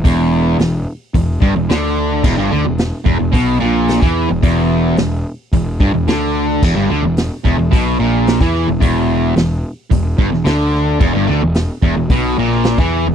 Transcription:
0.04 picked electric bass E1, distorted electric guitar E2, kick, open hi-hat
0.59 picked electric bass E1, distorted electric guitar E2, snare, open hi-hat
1.14 picked electric bass E1, distorted electric guitar E2, kick, open hi-hat
1.41 picked electric bass G1, distorted electric guitar G2, kick
1.56 picked electric bass E1, distorted electric guitar E2
1.69 picked electric bass D2, distorted electric guitar D3, snare, open hi-hat
2.23 picked electric bass E1, distorted electric guitar E2, kick, crash
2.37 picked electric bass G1, distorted electric guitar G2
2.51 picked electric bass D2, distorted electric guitar D3
2.64 picked electric bass E1, distorted electric guitar E2
2.78 snare, open hi-hat
3.05 picked electric bass E1, distorted electric guitar E2, kick
3.20 picked electric bass E1, distorted electric guitar E2
3.32 picked electric bass B1, distorted electric guitar B2, kick, open hi-hat
3.60 picked electric bass A#1, distorted electric guitar A#2
3.88 snare, open hi-hat
4.01 picked electric bass E2, distorted electric guitar E3, kick
4.29 picked electric bass E1, distorted electric guitar E2
4.42 picked electric bass E1, distorted electric guitar E2, kick, open hi-hat
4.97 picked electric bass E1, distorted electric guitar E2, snare, open hi-hat
5.53 picked electric bass E1, distorted electric guitar E2, kick, open hi-hat
5.80 picked electric bass G1, distorted electric guitar G2, kick
5.94 picked electric bass E1, distorted electric guitar E2
6.07 picked electric bass D2, distorted electric guitar D3, snare, open hi-hat
6.62 picked electric bass E1, distorted electric guitar E2, kick, crash
6.76 picked electric bass G1, distorted electric guitar G2
6.90 picked electric bass D2, distorted electric guitar D3
7.03 picked electric bass E1, distorted electric guitar E2
7.17 snare, open hi-hat
7.45 picked electric bass E1, distorted electric guitar E2, kick
7.58 picked electric bass E1, distorted electric guitar E2
7.71 picked electric bass B1, distorted electric guitar B2, kick, open hi-hat
7.99 picked electric bass A#1, distorted electric guitar A#2
8.27 snare, open hi-hat
8.40 picked electric bass E2, distorted electric guitar E3, kick
8.55 snare
8.67 picked electric bass E1, distorted electric guitar E2
8.80 picked electric bass E1, distorted electric guitar E2, kick, open hi-hat
9.36 picked electric bass E1, distorted electric guitar E2, snare, open hi-hat
9.91 picked electric bass E1, distorted electric guitar E2, kick, open hi-hat
10.18 picked electric bass G1, distorted electric guitar G2, kick
10.31 picked electric bass E1, distorted electric guitar E2, snare
10.44 picked electric bass D2, distorted electric guitar D3, snare, open hi-hat
10.75 snare
10.99 picked electric bass E1, distorted electric guitar E2, kick, crash
11.14 picked electric bass G1, distorted electric guitar G2
11.27 picked electric bass D2, distorted electric guitar D3
11.42 picked electric bass E1, distorted electric guitar E2
11.54 snare, open hi-hat
11.82 picked electric bass E1, distorted electric guitar E2, kick
11.97 picked electric bass E1, distorted electric guitar E2
12.10 picked electric bass B1, distorted electric guitar B2, kick, open hi-hat
12.38 picked electric bass A#1, distorted electric guitar A#2
12.52 snare
12.64 snare, open hi-hat
12.78 picked electric bass E2, distorted electric guitar E3, kick
13.06 picked electric bass E1, distorted electric guitar E2

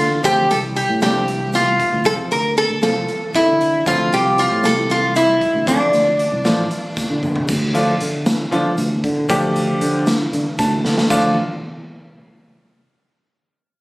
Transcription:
Already playing: fretless electric bass D3, resonator guitar played with a steel bar F4
0.23 fretless electric bass D2, grand piano F3 A3 C4 F4, resonator guitar played with a steel bar G4, kick, closed hi-hat, shaker
0.50 fretless electric bass C2, resonator guitar played with a steel bar A4, closed hi-hat
0.76 resonator guitar played with a steel bar G4, closed hi-hat, shaker
0.89 fretless electric bass A2
1.01 fretless electric bass C2, grand piano F3 A3 C4 D4, resonator guitar played with a steel bar G4, snare, closed hi-hat, shaker
1.28 closed hi-hat
1.53 resonator guitar played with a steel bar F4, snare, closed hi-hat, shaker
1.80 kick, closed hi-hat
1.93 fretless electric bass D2
2.05 fretless electric bass C2, grand piano F3 A3 C4 F4, resonator guitar played with a steel bar A4, kick, closed hi-hat, shaker
2.31 fretless electric bass D2, resonator guitar played with a steel bar A#4, closed hi-hat
2.57 resonator guitar played with a steel bar A4, closed hi-hat
2.70 fretless electric bass D2
2.82 fretless electric bass C2, grand piano F3 A3 C4 F4, resonator guitar played with a steel bar A4, snare, closed hi-hat, shaker
3.08 closed hi-hat
3.34 resonator guitar played with a steel bar E4, kick, closed hi-hat, shaker
3.47 fretless electric bass D3
3.61 closed hi-hat
3.86 fretless electric bass D2, grand piano F3 A3 C4 F4, resonator guitar played with a steel bar F4, kick, closed hi-hat, shaker
4.13 fretless electric bass C2, resonator guitar played with a steel bar G4, closed hi-hat
4.38 resonator guitar played with a steel bar F4, closed hi-hat, shaker
4.51 fretless electric bass A2
4.63 fretless electric bass C2, resonator guitar played with a steel bar A4, snare, closed hi-hat, shaker
4.90 resonator guitar played with a steel bar F4, snare, closed hi-hat
5.15 resonator guitar played with a steel bar E4, closed hi-hat, shaker
5.41 kick, closed hi-hat
5.54 fretless electric bass D2
5.67 fretless electric bass D2, grand piano F3 A3 D4 F4, resonator guitar played with a steel bar D4, kick, closed hi-hat, shaker
5.93 fretless electric bass D2, snare, closed hi-hat, shaker
6.19 closed hi-hat, shaker
6.32 fretless electric bass C2
6.45 fretless electric bass A1, grand piano F3 A3 D4 F4, snare, closed hi-hat, shaker
6.71 closed hi-hat
6.97 kick, snare, shaker
7.10 fretless electric bass D3
7.23 mid tom, shaker
7.36 floor tom
7.48 fretless electric bass D2, kick, crash, shaker
7.74 grand piano F3 A3 D4 F4, closed hi-hat, shaker
8.01 fretless electric bass D3, closed hi-hat
8.26 snare, closed hi-hat, shaker
8.51 fretless electric bass D3, grand piano F3 A3 D4 F4, closed hi-hat
8.78 fretless electric bass D2, closed hi-hat, shaker
9.04 fretless electric bass D3, kick, closed hi-hat
9.29 fretless electric bass D2, grand piano F3 A3 D4 G4, kick, closed hi-hat, shaker
9.55 closed hi-hat, shaker
9.81 fretless electric bass D3, closed hi-hat
10.06 snare, closed hi-hat, shaker
10.33 fretless electric bass D3, closed hi-hat
10.59 fretless electric bass D2, grand piano A5, kick, snare, closed hi-hat, shaker
10.84 fretless electric bass D3, snare
10.98 snare
11.10 fretless electric bass D2, grand piano F3 A3 D4 F4, kick, crash, shaker

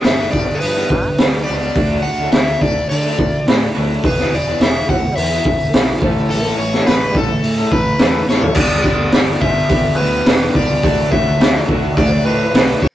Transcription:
Already playing: clean electric guitar G2 D3 G3 B3 D4 G4
0.04 picked electric bass G1, overdriven electric guitar E5, muted clean electric guitar stroke, snare, open hi-hat
0.32 picked electric bass G1, clean electric guitar D3 G3 B3 D4, overdriven electric guitar D5, kick
0.49 muted clean electric guitar stroke
0.55 overdriven electric guitar A4
0.60 picked electric bass G2, overdriven electric guitar B4, open hi-hat
0.76 clean electric guitar D3 G3 B3 D4
0.90 picked electric bass G1, kick
1.18 picked electric bass D2, clean electric guitar D3 G3 B3 D4, snare, open hi-hat
1.44 clean electric guitar G4, overdriven electric guitar D5
1.49 picked electric bass C#2, clean electric guitar G2 D3 G3 B3 D4
1.63 clean electric guitar D3 G3 B3 D4
1.75 picked electric bass D2, clean electric guitar D3 F#3 A3 D4, kick, open hi-hat
1.80 clean electric guitar F#4
1.91 clean electric guitar D3 F#3 A3 D4
2.03 picked electric bass D2, overdriven electric guitar F#5, muted clean electric guitar stroke
2.20 clean electric guitar D3 F#3 A3 D4
2.32 picked electric bass D2, overdriven electric guitar E5, muted clean electric guitar stroke, snare, open hi-hat
2.61 picked electric bass D2, clean electric guitar D3 F#3 A3 D4, overdriven electric guitar D5, kick
2.77 muted clean electric guitar stroke
2.90 picked electric bass D3, overdriven electric guitar D5, open hi-hat
3.06 clean electric guitar D3 F#3 A3 D4
3.19 picked electric bass D2, kick
3.47 picked electric bass A2, clean electric guitar D3 F#3 A3 D4, snare, open hi-hat
3.75 picked electric bass D2, clean electric guitar D3 F#3 A3 D4 F#4
3.89 clean electric guitar D3 F#3 A3 D4
4.03 picked electric bass E1, clean electric guitar E3 F#3 B3 E4 G#4, overdriven electric guitar B4, kick, open hi-hat
4.18 clean electric guitar F#3 B3 E4 G#4, snare
4.33 picked electric bass E1, overdriven electric guitar D5, muted clean electric guitar stroke
4.47 clean electric guitar F#3 B3 E4 G#4
4.60 picked electric bass E1, overdriven electric guitar E5, muted clean electric guitar stroke, snare, open hi-hat
4.89 picked electric bass E1, clean electric guitar F#3 B3 E4 G#4, overdriven electric guitar F#5, kick
5.03 muted clean electric guitar stroke
5.16 picked electric bass E2, overdriven electric guitar E5, open hi-hat
5.31 clean electric guitar F#3 B3 E4 G#4
5.45 picked electric bass E1, kick
5.73 picked electric bass B1, clean electric guitar F#3 B3 E4 G#4, snare, open hi-hat
6.00 picked electric bass A1, clean electric guitar A2 E3 A3 C#4 E4 A4, kick
6.18 clean electric guitar A3 C#4 E4 A4
6.30 picked electric bass A1, overdriven electric guitar A4, open hi-hat
6.45 clean electric guitar A3 C#4 E4 A4
6.58 picked electric bass A1, overdriven electric guitar C#5, muted clean electric guitar stroke
6.73 clean electric guitar A3 C#4 E4 A4, snare
6.86 picked electric bass A1, overdriven electric guitar B4, muted clean electric guitar stroke, snare, open hi-hat
7.15 picked electric bass A1, clean electric guitar A3 C#4 E4 A4, overdriven electric guitar A4, kick
7.30 muted clean electric guitar stroke
7.43 picked electric bass A2, open hi-hat
7.58 clean electric guitar A3 C#4 E4 A4
7.72 picked electric bass A1, overdriven electric guitar B4, glockenspiel B5, kick
7.99 picked electric bass E2, clean electric guitar A2 E3 A3 C#4 E4 A4, snare, open hi-hat
8.29 picked electric bass A1, clean electric guitar A3 C#4 E4 A4, overdriven electric guitar C#5, glockenspiel C#6, snare
8.42 clean electric guitar A3 C#4 E4 A4, floor tom
8.55 picked electric bass G1, clean electric guitar G2 D3 G3 B3 D4 G4, string machine B4 G5 D6, overdriven electric guitar D5, kick, crash
8.59 glockenspiel D6
8.84 picked electric bass G1, clean electric guitar G2 D3 G3 B3 D4 G4, kick
9.12 picked electric bass G1, clean electric guitar G2 D3 G3 B3 D4 G4, snare, open hi-hat, tambourine
9.39 picked electric bass G1, clean electric guitar G2 D3 G4, overdriven electric guitar E5, glockenspiel E6, kick
9.43 clean electric guitar G2 G3 B3 D4
9.69 picked electric bass G1, clean electric guitar G2 D3 G3 B3 D4 G4, kick, open hi-hat
9.96 clean electric guitar G2 D3 G3 B3 D4 G4, overdriven electric guitar B4, glockenspiel B5
10.01 picked electric bass D2
10.25 picked electric bass E1, clean electric guitar G2 D3 G3 B3 D4 G4, snare, open hi-hat, tambourine
10.54 picked electric bass C#2, clean electric guitar G2 D3 G3 B3 D4 G4, overdriven electric guitar D5, glockenspiel D6, kick
10.81 picked electric bass D2, clean electric guitar D3 F#3 A3 D4 F#4, string machine A4 F#5, kick, open hi-hat
11.11 picked electric bass D2, clean electric guitar D3 F#3 A3 D4 F#4, overdriven electric guitar E5, glockenspiel E6, kick
11.39 picked electric bass D2, clean electric guitar D3 F#3 A3 D4 F#4, snare, open hi-hat, tambourine
11.69 picked electric bass D2, clean electric guitar D3 F#3 A3 D4 F#4, kick
11.94 picked electric bass D2, clean electric guitar D3 F#3 A3 D4, overdriven electric guitar D5, glockenspiel D6, kick, open hi-hat
11.99 clean electric guitar F#4
12.25 picked electric bass A2, clean electric guitar D3 F#3 A3 D4 F#4, overdriven electric guitar B4, glockenspiel B5
12.53 picked electric bass B1, clean electric guitar D3 F#3 A3 D4 F#4, snare, open hi-hat, tambourine
12.81 picked electric bass F#2, clean electric guitar D3 F#3 A3 D4, overdriven electric guitar C#5, glockenspiel C#6, kick

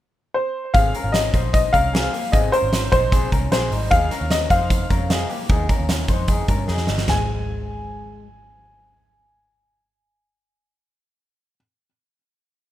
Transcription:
0.34 upright piano C5
0.74 picked electric bass G#1, clean electric guitar C4 G#4, upright piano F5, kick, closed hi-hat
0.95 clean electric guitar C#4 A#4, closed hi-hat
1.04 picked electric bass G#1
1.12 upright piano D#5, snare, closed hi-hat
1.34 picked electric bass A#1, clean electric guitar D#4 C5, kick, closed hi-hat
1.53 upright piano D#5, kick, closed hi-hat
1.73 picked electric bass C2, clean electric guitar C#4 A#4, upright piano F5, kick, closed hi-hat
1.93 clean electric guitar C4 G#4, snare, closed hi-hat
2.13 clean electric guitar A#3 G4, open hi-hat
2.32 picked electric bass G#1, clean electric guitar C4 G#4, upright piano D#5, kick, closed hi-hat
2.52 clean electric guitar C#4 A#4, upright piano C5, closed hi-hat
2.63 picked electric bass G#1
2.73 snare, closed hi-hat
2.92 picked electric bass A#1, clean electric guitar D#4 C5, upright piano C5, kick, closed hi-hat
3.12 clean electric guitar C4 G#4, kick, closed hi-hat
3.32 picked electric bass C2, clean electric guitar C#4 A#4, kick, closed hi-hat
3.51 picked electric bass A#1, clean electric guitar C4 G#4, upright piano C5, snare, closed hi-hat
3.71 picked electric bass G#1, clean electric guitar G3 D#4, open hi-hat
3.90 picked electric bass D#2, clean electric guitar D#4 G#4, upright piano F5, kick, closed hi-hat
4.11 clean electric guitar C#4 A#4, snare, closed hi-hat
4.21 picked electric bass D#2
4.31 upright piano D#5, snare, closed hi-hat
4.50 picked electric bass F2, clean electric guitar D#4 C5, upright piano F5, kick, closed hi-hat
4.70 kick, closed hi-hat
4.90 picked electric bass F2, clean electric guitar C#4 A#4, kick, closed hi-hat
5.10 clean electric guitar D#4 G#4, snare, closed hi-hat
5.30 clean electric guitar A#3 G4, open hi-hat
5.49 picked electric bass D#2, clean electric guitar D#4 G#4, kick, closed hi-hat
5.69 clean electric guitar C#4 A#4, kick, closed hi-hat
5.80 picked electric bass D#2
5.89 snare, closed hi-hat
6.08 picked electric bass F2, clean electric guitar D#4 C5, kick, closed hi-hat
6.28 clean electric guitar D#4 G#4, kick, closed hi-hat
6.48 picked electric bass G2, clean electric guitar C#4 A#4, kick, closed hi-hat
6.68 picked electric bass F2, clean electric guitar D#4 G#4, snare
6.77 snare
6.87 picked electric bass G1, clean electric guitar G3 D#4, snare
6.98 snare
7.08 picked electric bass G#1, clean electric guitar G#3, upright piano G#5, snare, floor tom

